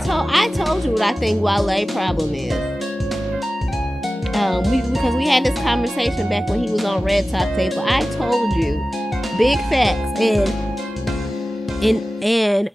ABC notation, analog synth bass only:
X:1
M:4/4
L:1/16
Q:"Swing 16ths" 1/4=98
K:Db
V:1 name="Analog synth bass" clef=bass
E,,2 z B,,, B,,,2 z E,, G,,2 z3 D,, B,,, C,, | D,,2 z A,,, A,,,2 z C,, D,,2 z3 B,,, C,, D,, | E,,2 z B,,, B,,,2 z E,, G,,2 z3 D,, B,,, C,, | D,,2 z A,,, A,,,2 z C,, D,,2 z3 B,,, B,,, C,, |
D,,2 z A,,, A,,,2 z C,, D,,2 z2 D,,2 z2 |]